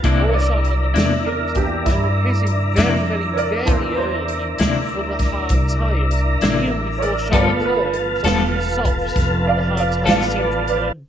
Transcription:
<<
  \new Staff \with { instrumentName = "Grand piano" } { \time 12/8 \key c \major \tempo 4. = 66 r8 <cis'' d''>4. bes'8 g'8 e'2 r8 <bes' cis'' d''>8 | <e' c''>8 <b' c''>2 r2. <bes' cis'' d''>8 | <b' d''>8 <bes' b'>2 r4 <d'' e'' f''>8 <d'' f''>8 <d'' f''>8 <b' d''>8 <b' d''>8 | }
  \new Staff \with { instrumentName = "Grand piano" } { \time 12/8 \key c \major <e bes d'>8 r2 <e bes d'>8 r2. | <e bes d'>8 r1 r4. | <f a b>4. <f a b>8 r1 | }
  \new Staff \with { instrumentName = "Tonewheel organ" } { \time 12/8 \key c \major <d' e' bes'>1. | <d' e' bes'>8 <d' e' bes'>1~ <d' e' bes'>4. | <b f' a'>1. | }
  \new Staff \with { instrumentName = "Clean electric guitar" } { \time 12/8 \key c \major <c bes d' e'>8 r4 <c bes d' e'>8 r2 r8 <c bes d' e'>8 r4 | r4. <c bes d' e'>8 r2 r8 <c bes d' e'>8 r4 | <g b f' a'>8 r4 <g b f' a'>8 r2 r8 <g b f' a'>8 r4 | }
  \new Staff \with { instrumentName = "Upright bass" } { \clef bass \time 12/8 \key c \major c,4. e,4. g,4. f,4. | e,4. d,4. c,4. a,,4. | g,,4. e,,4. f,,4. a,,4. | }
  \new DrumStaff \with { instrumentName = "Drums" } \drummode { \time 12/8 <hh bd>4 hh8 <hh sn>4 <hh bd>8 <hh bd sn>4 hh8 <hh sn>4 hh8 | <hh bd>4 hh8 <hh sn>4 <hh bd sn>8 <hh bd>4 hh8 <hh sn>4 hh8 | <hh bd>4 hh8 <hh sn>4 <hh bd>8 <hh bd sn>4 hh8 <hh sn>4 hh8 | }
>>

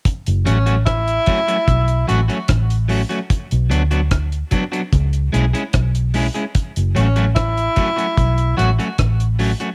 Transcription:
<<
  \new Staff \with { instrumentName = "Tenor saxophone" } { \time 4/4 \key fis \minor \tempo 4 = 74 r8 cis'8 e'4. fis'16 r4 r16 | r1 | r8 cis'8 e'4. fis'16 r4 r16 | }
  \new Staff \with { instrumentName = "Clean electric guitar" } { \time 4/4 \key fis \minor r8 <fis a cis' fis'>16 <fis a cis' fis'>16 r8 <fis a cis' fis'>16 <fis a cis' fis'>16 r8 <fis a cis' fis'>16 <fis a cis' fis'>16 r8 <fis a cis' fis'>16 <fis a cis' fis'>16 | r8 <fis b d' fis'>16 <fis b d' fis'>16 r8 <fis b d' fis'>16 <fis b d' fis'>16 r8 <gis cis' e' gis'>16 <gis cis' e' gis'>16 r8 <gis cis' e' gis'>16 <gis cis' e' gis'>16 | r8 <fis a cis' fis'>16 <fis a cis' fis'>16 r8 <fis a cis' fis'>16 <fis a cis' fis'>16 r8 <fis a cis' fis'>16 <fis a cis' fis'>16 r8 <fis a cis' fis'>16 <fis a cis' fis'>16 | }
  \new Staff \with { instrumentName = "Fingered electric bass" } { \clef bass \time 4/4 \key fis \minor r16 fis,,16 a,,4 r8 b,,8 a,,16 r16 a,,8. r16 | r16 b,,16 d,4 r8 cis,8 b,,16 r16 b,,8. r16 | r16 fis,,16 a,,4 r8 b,,8 a,,16 r16 a,,8. r16 | }
  \new DrumStaff \with { instrumentName = "Drums" } \drummode { \time 4/4 <hh bd>16 hh16 hh16 hh16 <hh bd ss>16 hh16 <hh bd>16 hh16 <hh bd>16 hh16 hh16 hh16 <hh bd ss>16 hh16 hho16 hh16 | <hh bd>16 hh16 hh16 hh16 <hh bd ss>16 hh16 <hh bd>16 hh16 <hh bd>16 hh16 hh16 hh16 <hh bd ss>16 hh16 hho16 hh16 | <hh bd>16 hh16 hh16 hh16 <hh bd ss>16 hh16 <hh bd>16 hh16 <hh bd>16 hh16 hh16 hh16 <hh bd ss>16 hh16 hho16 hh16 | }
>>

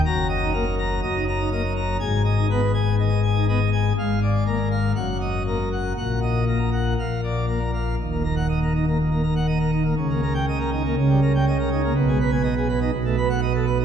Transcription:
<<
  \new Staff \with { instrumentName = "Pipe organ" } { \time 4/4 \key ees \minor \tempo 4 = 122 << { bes''8 ees''8 bes'8 bes''8 ees''8 bes''8 ees''8 bes''8 | aes''8 ees''8 ces''8 aes''8 ees''8 aes''8 ees''8 aes''8 | f''8 d''8 bes'8 f''8 ges''8 ees''8 bes'8 ges''8 | ges''8 ees''8 bes'8 ges''8 f''8 d''8 bes'8 f''8 |
r8. ges''16 r2. | r8. g''16 r2. | r8. aes''16 r4. r16 fis''16 r4 | } \\ { ges,8. ees'16 bes16 r8. ges,16 ees'16 r16 ees'16 bes16 r8. | aes,8. ees'16 ces'16 r8. ees16 r8 ees'16 ces'16 r8. | aes,4 bes16 r8. ges,4 bes16 r8. | bes,4 bes16 r8. bes,4 bes16 r8. |
ees,16 bes16 bes'16 r16 ees''16 bes'16 ees'16 bes16 bes,16 bes16 bes'16 ges''16 ees''16 bes'16 ees'16 bes16 | des16 bes16 bes'16 r16 ees''16 bes'16 ees'16 bes16 des16 g16 bes'16 g''16 ees''16 bes'16 ees'16 bes16 | ces16 aes16 ces''16 r16 ees''16 aes'16 ces''16 ees'16 b,16 a16 b'16 r16 dis''16 a'16 b'16 dis'16 | } >> }
  \new Staff \with { instrumentName = "Pipe organ" } { \clef bass \time 4/4 \key ees \minor ges,,2 ges,,2 | aes,,1 | aes,,2 ges,,2 | bes,,2 bes,,2 |
ees,,1 | des,2 des,2 | ces,2 b,,2 | }
>>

